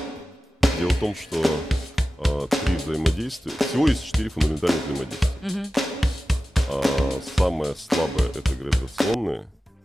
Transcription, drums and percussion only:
0.63 kick, snare, crash
0.90 kick, closed hi-hat
1.04 closed hi-hat
1.17 closed hi-hat
1.32 snare, closed hi-hat
1.44 snare, clap
1.71 kick, open hi-hat
1.86 closed hi-hat
1.98 kick, closed hi-hat
2.25 kick, clap, closed hi-hat
2.40 closed hi-hat
2.52 snare, clap
2.67 kick, closed hi-hat
2.79 closed hi-hat
2.94 closed hi-hat
3.06 kick, closed hi-hat
3.20 closed hi-hat
3.32 closed hi-hat
3.48 snare, closed hi-hat
3.60 snare, clap
3.75 closed hi-hat
3.87 kick, open hi-hat
4.02 closed hi-hat
4.14 kick, closed hi-hat
4.30 closed hi-hat
4.41 kick, clap, closed hi-hat
4.57 closed hi-hat
4.67 snare, clap
4.95 closed hi-hat
5.11 snare, closed hi-hat
5.22 kick, closed hi-hat
5.49 closed hi-hat
5.64 closed hi-hat
5.75 snare, clap
6.03 kick, open hi-hat
6.18 closed hi-hat
6.30 kick, closed hi-hat
6.44 closed hi-hat
6.56 kick, snare, clap, closed hi-hat
6.71 closed hi-hat
6.83 snare, clap
6.98 kick
7.11 closed hi-hat
7.26 snare, closed hi-hat
7.38 kick, closed hi-hat
7.64 closed hi-hat
7.79 closed hi-hat
7.91 snare, clap
8.18 kick, closed hi-hat
8.34 closed hi-hat
8.46 kick, closed hi-hat
8.72 kick, clap, closed hi-hat
8.88 closed hi-hat
8.99 snare, clap

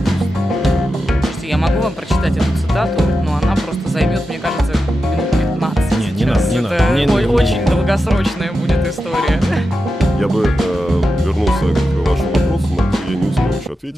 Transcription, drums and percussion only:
0.06 snare, clap, closed hi-hat
0.20 muted conga, high conga
0.35 closed hi-hat, low conga
0.51 snare
0.64 kick, closed hi-hat, low conga
0.78 muted conga
0.94 closed hi-hat
1.08 kick, high conga
1.22 snare, clap, closed hi-hat
1.37 closed hi-hat, muted conga, high conga
1.52 closed hi-hat, high conga, low conga
1.67 kick
1.81 closed hi-hat, muted conga
1.97 snare
2.10 kick, closed hi-hat, high conga
2.26 closed hi-hat
2.40 snare, clap, closed hi-hat, muted conga
2.54 high conga
2.69 kick, closed hi-hat, low conga
2.85 snare
2.98 kick, closed hi-hat, muted conga, low conga
3.13 muted conga
3.27 closed hi-hat
3.42 kick, high conga
3.56 snare, clap, closed hi-hat, muted conga
3.71 closed hi-hat, high conga
3.86 closed hi-hat, high conga, low conga
4.01 kick
4.16 closed hi-hat
4.31 snare
4.45 closed hi-hat, high conga
4.59 kick, closed hi-hat
4.73 snare, clap, closed hi-hat, muted conga
4.88 muted conga, high conga
5.03 closed hi-hat, low conga
5.18 snare
5.33 kick, closed hi-hat, low conga
5.47 muted conga
5.61 closed hi-hat
5.77 kick, high conga
5.90 snare, clap, closed hi-hat
6.06 closed hi-hat, muted conga, high conga
6.21 open hi-hat, high conga, low conga
6.35 kick
6.50 closed hi-hat
6.65 muted conga
6.79 kick, closed hi-hat, high conga
7.08 snare, clap, closed hi-hat, muted conga
7.23 high conga
7.37 kick, open hi-hat, low conga
7.53 snare
7.67 kick, closed hi-hat, muted conga, low conga
7.82 muted conga
7.96 closed hi-hat
8.11 kick, high conga
8.25 snare, clap, closed hi-hat
8.40 muted conga, high conga
8.55 closed hi-hat, high conga, low conga
8.69 kick
8.84 closed hi-hat, muted conga
8.99 snare, muted conga
9.13 closed hi-hat, high conga
9.28 kick, closed hi-hat
9.42 snare, clap, closed hi-hat
9.57 muted conga, high conga
9.71 closed hi-hat, low conga
9.87 snare
10.01 kick, closed hi-hat, muted conga, low conga
10.15 muted conga
10.30 closed hi-hat
10.45 kick, high conga
10.58 snare, clap, closed hi-hat
10.74 closed hi-hat, muted conga, high conga
10.88 closed hi-hat, high conga, low conga
11.03 kick
11.18 closed hi-hat
11.33 snare, muted conga
11.47 kick, closed hi-hat, high conga
11.62 closed hi-hat
11.76 snare, clap, closed hi-hat
11.91 muted conga, high conga
12.05 kick, closed hi-hat, low conga
12.21 snare
12.35 kick, closed hi-hat, muted conga, low conga
12.49 muted conga
12.64 closed hi-hat
12.78 kick, high conga
12.92 snare, clap, closed hi-hat, muted conga
13.07 closed hi-hat, high conga
13.22 closed hi-hat, high conga, low conga
13.37 kick
13.52 closed hi-hat, muted conga

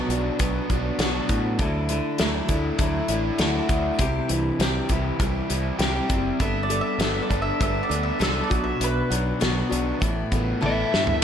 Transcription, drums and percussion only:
0.10 closed hi-hat
0.39 kick, closed hi-hat
0.70 kick, closed hi-hat
0.99 snare, closed hi-hat
1.29 kick, closed hi-hat
1.59 kick, closed hi-hat
1.89 closed hi-hat
2.18 snare, closed hi-hat
2.49 kick, closed hi-hat
2.79 kick, closed hi-hat
3.08 closed hi-hat
3.38 snare, closed hi-hat
3.69 kick, closed hi-hat
3.99 kick, closed hi-hat
4.29 closed hi-hat
4.60 snare, closed hi-hat
4.89 kick, closed hi-hat
5.20 kick, closed hi-hat
5.50 closed hi-hat
5.79 snare, closed hi-hat
6.10 kick, closed hi-hat
6.40 kick, closed hi-hat
6.70 closed hi-hat
7.00 snare, closed hi-hat
7.31 kick, closed hi-hat
7.61 kick, closed hi-hat
7.91 closed hi-hat
8.21 snare, closed hi-hat
8.51 kick, closed hi-hat
8.81 closed hi-hat
9.12 closed hi-hat
9.41 snare, closed hi-hat
9.72 closed hi-hat
10.02 kick, closed hi-hat
10.32 kick, closed hi-hat
10.63 high tom
10.94 snare
11.07 floor tom

